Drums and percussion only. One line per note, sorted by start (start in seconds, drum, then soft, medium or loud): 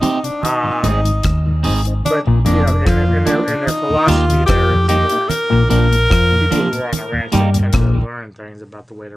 0.03 closed hi-hat medium
0.03 high conga soft
0.03 low conga medium
0.24 closed hi-hat soft
0.43 closed hi-hat medium
0.43 low conga medium
0.84 closed hi-hat medium
0.84 high conga medium
0.84 low conga medium
1.05 closed hi-hat medium
1.23 kick loud
1.23 cross-stick loud
1.23 closed hi-hat medium
1.23 high conga medium
1.64 open hi-hat medium
1.85 closed hi-hat medium
2.06 closed hi-hat medium
2.06 low conga medium
2.46 closed hi-hat medium
2.67 closed hi-hat soft
2.87 kick loud
2.87 cross-stick loud
2.87 closed hi-hat medium
3.27 closed hi-hat medium
3.27 high conga soft
3.27 low conga medium
3.48 closed hi-hat soft
3.67 closed hi-hat medium
3.67 low conga medium
4.08 closed hi-hat medium
4.08 low conga medium
4.30 closed hi-hat medium
4.48 kick loud
4.48 cross-stick loud
4.48 closed hi-hat medium
4.89 closed hi-hat medium
5.09 closed hi-hat medium
5.30 closed hi-hat medium
5.30 low conga medium
5.71 closed hi-hat medium
5.93 closed hi-hat soft
6.11 kick loud
6.11 cross-stick loud
6.11 closed hi-hat medium
6.52 closed hi-hat medium
6.52 high conga soft
6.52 low conga medium
6.73 closed hi-hat soft
6.93 closed hi-hat medium
6.93 low conga medium
7.32 closed hi-hat medium
7.32 low conga medium
7.54 closed hi-hat medium
7.73 kick loud
7.73 cross-stick loud
7.73 closed hi-hat medium